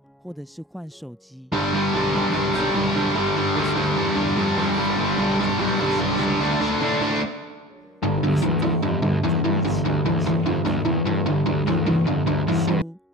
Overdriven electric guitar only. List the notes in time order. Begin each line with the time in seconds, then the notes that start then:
1.52 G2 D3 G3
1.74 G2 D3 G3
1.94 G2 D3 G3
2.14 G2 D3 G3
2.33 G2 D3 G3
2.54 G2 D3 G3
2.75 G2 D3 G3
2.95 G2 D3 G3
3.15 G2 D3 G3
3.36 G2 D3 G3
3.56 G2 D3 G3
3.76 G2 D3 G3
3.96 G2 D3 G3
4.16 G2 D3 G3
4.36 G2 D3 G3
4.57 G2 D3 G3
4.77 G2 D3 G3
4.98 G2 D3 G3
5.18 G2 D3 G3
5.39 G2 D3 G3
5.59 G2 D3 G3
5.80 G2 D3 G3
5.99 G2 D3 G3
6.19 G2 D3 G3
6.40 D3 A3 D4
6.61 D3 A3 D4
6.81 D3 A3 D4
7.01 D3 A3 D4
8.03 G2 D3
8.23 G2 D3
8.42 G2 E3
8.62 G2 E3
8.83 G2 D3
9.02 G2 D3
9.23 G2 E3
9.44 G2 E3
9.65 G2 D3
9.85 G2 D3
10.06 G2 E3
10.26 G2 E3
10.46 G2 D3
10.65 G2 D3
10.85 G2 E3
11.05 G2 E3
11.26 G2 D3
11.46 G2 D3
11.67 G2 E3
11.86 G2 E3
12.07 G2 D3
12.27 G2 D3
12.48 G2 E3
12.67 G2 E3